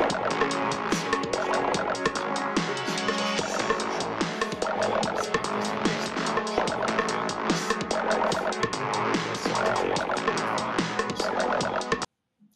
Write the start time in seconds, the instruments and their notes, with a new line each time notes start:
Already playing: supersaw synth F#3 G#3 C#4
0.00 wobble bass A1
0.10 wobble bass F#1, kick, closed hi-hat
0.30 detuned saw bass A1, closed hi-hat
0.41 cross-stick
0.51 closed hi-hat
0.72 kick, closed hi-hat
0.92 snare, closed hi-hat
1.13 cross-stick, closed hi-hat
1.23 kick
1.33 wobble bass F#1, closed hi-hat
1.54 closed hi-hat
1.74 wobble bass F#1, kick, closed hi-hat
1.95 closed hi-hat
2.06 kick, cross-stick, closed hi-hat
2.15 detuned saw bass G#1, closed hi-hat
2.36 closed hi-hat
2.57 snare, closed hi-hat, reverse cymbal
2.77 closed hi-hat
2.88 snare
2.98 closed hi-hat
3.08 cross-stick, closed hi-hat
3.18 closed hi-hat
3.39 wobble bass F#1, supersaw synth A3, kick, closed hi-hat, crash
3.59 detuned saw bass A1, closed hi-hat
3.70 cross-stick
3.80 closed hi-hat
4.00 kick, closed hi-hat
4.21 snare, closed hi-hat
4.41 cross-stick, closed hi-hat
4.52 kick
4.62 wobble bass F#1, closed hi-hat
4.83 closed hi-hat
5.03 wobble bass F#1, kick, closed hi-hat
5.24 closed hi-hat
5.34 kick, cross-stick
5.44 detuned saw bass G#1, closed hi-hat
5.65 closed hi-hat
5.75 detuned saw bass F#1
5.85 snare, closed hi-hat
6.06 kick, closed hi-hat
6.17 detuned saw bass F1, snare
6.26 closed hi-hat
6.37 cross-stick
6.47 closed hi-hat
6.58 wobble bass A1
6.67 wobble bass F#1, kick, closed hi-hat
6.88 detuned saw bass A1, closed hi-hat
6.99 cross-stick
7.09 closed hi-hat
7.29 kick, closed hi-hat
7.50 snare, closed hi-hat
7.70 cross-stick, closed hi-hat
7.81 kick
7.91 wobble bass F#1, closed hi-hat
8.11 closed hi-hat
8.32 wobble bass F#1, kick, closed hi-hat
8.52 closed hi-hat
8.63 kick, cross-stick
8.73 detuned saw bass G#1, closed hi-hat
8.94 closed hi-hat
9.04 detuned saw bass A1
9.14 snare, closed hi-hat
9.35 kick, closed hi-hat
9.45 wobble bass F#1, snare
9.55 closed hi-hat
9.66 cross-stick, closed hi-hat
9.76 closed hi-hat
9.96 wobble bass F#1, supersaw synth B3, kick, closed hi-hat
10.17 detuned saw bass A1, closed hi-hat
10.28 cross-stick
10.37 closed hi-hat
10.58 kick, closed hi-hat
10.79 snare, closed hi-hat
10.99 cross-stick, closed hi-hat
11.10 kick
11.20 wobble bass F#1, closed hi-hat
11.40 closed hi-hat
11.61 wobble bass F#1, kick, closed hi-hat
11.81 closed hi-hat
11.92 kick, cross-stick
12.02 detuned saw bass G#1, closed hi-hat